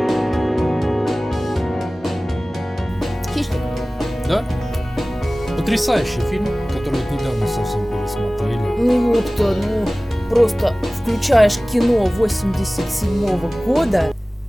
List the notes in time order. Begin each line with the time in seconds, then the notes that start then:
Already playing: G#2 B3 G#4
0.07 G#1 F#3 B3 D#4 F#4 G#4 B4, snare, ride
0.11 G#4
0.32 G#1 F#3 B3 D#4 G#4, kick, ride
0.55 G#1 G#2 D#3 F#3 B3 D#4 F#4 G#4 B4, kick, ride
0.60 G#4
0.81 G#2 F#3 B3 D#4 G#4, kick, ride
1.05 G#1 F#3 B3 F#4 G#4 B4 F#5, snare, ride
1.09 D#4 G#4
1.30 G#1 B3 D#4 G#4 G#5, kick, open hi-hat, ride
1.35 F#3
1.55 F#1 F#2 C#3 F3 A#3 C#4 F4 F#4 A#4, kick, hi-hat pedal, ride
1.80 F3 A#3 C#4 A#4, ride
2.03 F#1 F3 A#3 C#4 F4 F#4 A#4, snare, ride
2.07 A#4
2.28 F#1 F3 A#3 C#4 A#4, kick, ride
2.53 F#1 F#2 C#3 F3 A#3 C#4 F4 F#4 A#4, ride
2.77 F#2 F3 A#3 C#4 A#4, kick, ride
3.01 F#1 F3 A#3 C#4 F4 F#4 A#4, snare, ride
3.25 F#1 F3 A#3 C#4 G#4 A#4, open hi-hat, ride
3.39 A#4
3.50 B1 B2 F#3 A#3 B3 D#4 F#4 A#4, kick, hi-hat pedal, ride
3.75 A#3 D#4 F#4, ride
3.98 B1 F#3 A#3 B3 D#4 F#4 A#4, snare, ride
4.24 B1 A#3 D#4 F#4, kick, ride
4.47 B1 B2 F#3 A#3 B3 C#4 D#4 F#4 A#4, kick, ride
4.61 D#4
4.73 B2 A#3 F#4 D#5, kick, ride
4.84 F#5
4.96 B1 F#3 A#3 B3 D#4 F#4 A#5, snare, ride
5.00 F#4
5.21 C#2 C#3 C#4 F4 G#4 B4 C#6, kick, open hi-hat, ride
5.25 B3
5.45 C#3 F3 B3 C#4 G#4, hi-hat pedal, ride
5.70 B3 C#4 G#4, ride
5.94 C#2 F3 B3 C#4 F4 G#4 B4, snare, ride
6.19 C#2 B3 C#4 G#4, kick, ride
6.42 C#2 C#3 F3 B3 C#4 F4 G#4 B4, ride
6.67 C#3 B3 C#4 G#4, kick, ride
6.91 C#2 F3 B3 C#4 F4 G#4 B4, snare, ride
7.16 C#2 B3 C#4 G#4, open hi-hat, ride
7.41 G#2 D#3 F#3 B3 D#4 F#4 G#4 B4
7.66 F#3 B3 D#4 G#4
7.90 F#3 B3 D#4 F#4 G#4 B4
8.14 F#3 B3 D#4 G#4
8.38 C#3 G#3 C#4 F4 G#4 C#5
8.63 C#4 F4 G#4
8.88 G#3 C#4 F4 G#4 C#5, snare
9.13 C#4 F4 G#4, snare
9.25 snare
9.37 F#1 F#2 C#3 F#3 C#4 F4 A#4, kick, crash
9.61 F#3 A#3 C#4 F4 A#4, ride
9.85 F#1 F#3 C#4 F4 A#4, snare, ride
10.10 F#1 F#3 C#4 F4 A#4, kick, ride
10.35 F#1 F#2 C#3 F#3 C#4 F4 A#4, ride
10.59 F#2 C#4 F4 A#4, kick, ride
10.63 F#3
10.83 F#1 F#3 C#4 F4, snare, ride
10.87 A#4
11.08 F#1 F#3 C#4 F4 A#4, open hi-hat, ride
11.32 B1 B2 F#3 B3 D#4 F#4 A#4, kick, hi-hat pedal, ride
11.56 A#3 D#4 A#4, ride
11.60 B3
11.80 B1 F#3 B3 D#4 A#4, snare, ride
12.05 B1 B3 D#4 F#4 A#4, kick, ride
12.29 B1 B2 F#3 B3 D#4 A#4, kick, ride
12.53 B2 B3 D#4 F#4 A#4, kick, ride
12.77 B1 F#3 B3 D#4 A#4, snare, ride
13.02 C#2 C#3 B3 C#4 G#4, kick, open hi-hat, ride
13.27 C#3 F3 B3 C#4 G#4, hi-hat pedal, ride
13.51 B3 C#4 G#4, ride
13.75 C#2 F3 B3 C#4 G#4, snare, ride
14.00 C#2 B3 C#4 G#4, kick, ride